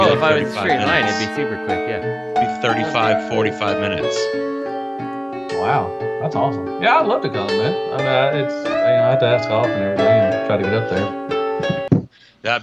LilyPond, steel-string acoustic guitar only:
\new Staff \with { instrumentName = "Steel-string acoustic guitar" } { \time 12/8 \key a \major \tempo 4. = 60 << { <fis a dis' a'>8 a8 cis'16 dis'16 a8 a'8 dis'8 a'8 a8 dis'8 a8 a'8 dis'8 | fis'16 a'16 cis'8 g'8 cis'8 fis'16 a'16 g'8 a'8 cis'8 g'8 cis'8 fis'16 a'16 g'8 | gis'8 d'8 e'8 d'8 gis'8 e'8 <e cis' g' a'>8 cis'8 g'8 cis'8 g'8 g'8 | } \\ { b,4 r8 fis4 r8 b,4 r8 fis4 r8 | a,4 r8 e4 r8 a,4 r8 e4 r8 | e,4 r8 e4 r8 a,4 r8 e4 r8 | } >> }